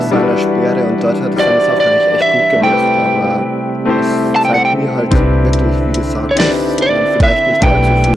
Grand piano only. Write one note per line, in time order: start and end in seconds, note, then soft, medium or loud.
0.00 0.13 B2 medium
0.00 0.14 A3 medium
0.00 0.13 D4 medium
0.00 0.14 E4 medium
0.00 0.14 G4 medium
0.00 0.14 A4 loud
0.00 0.10 E5 medium
0.00 0.14 B5 medium
0.11 0.87 G3 medium
0.11 0.88 D4 medium
0.11 0.88 E4 medium
0.11 0.89 F#4 medium
0.16 0.20 A4 medium
0.23 0.93 B4 medium
1.36 2.12 G3 medium
1.36 2.13 D4 medium
1.36 2.13 E4 medium
1.36 2.14 F#4 medium
1.41 1.46 C5 medium
1.47 2.18 D5 medium
2.61 3.37 A3 medium
2.61 3.38 C4 medium
2.61 3.38 E4 medium
2.61 3.39 G4 medium
2.66 2.70 A4 medium
2.72 3.43 B4 medium
3.85 4.62 A3 medium
3.85 4.62 C4 medium
3.85 4.63 E4 medium
3.85 4.63 G4 medium
3.90 4.64 C5 medium
5.11 5.87 C4 medium
5.11 5.88 D4 medium
5.11 5.19 D#4 medium
5.11 5.89 G4 medium
5.15 5.89 B4 medium
5.20 5.92 E4 medium
6.36 7.12 C4 medium
6.36 7.13 D4 medium
6.36 6.44 D#4 medium
6.36 7.14 G4 medium
6.41 7.16 E4 medium
6.41 7.14 B4 medium
7.60 8.14 A3 medium
7.60 8.14 D4 medium
7.60 8.14 E4 medium
7.64 8.14 G4 medium
7.64 8.14 B4 medium